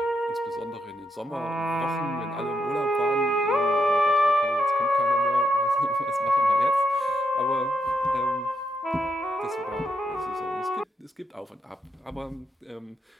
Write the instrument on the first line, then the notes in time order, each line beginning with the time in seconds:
cor anglais
Already playing: A#4
1.27 E3
2.39 G#4
3.55 D5
4.60 C#5
5.76 C#5
7.01 C5
8.85 E4
9.23 F#4
9.39 G#4
9.52 A4
9.64 C5
9.72 A4
9.86 F#4
9.99 G#4
10.14 F#4
10.79 G#4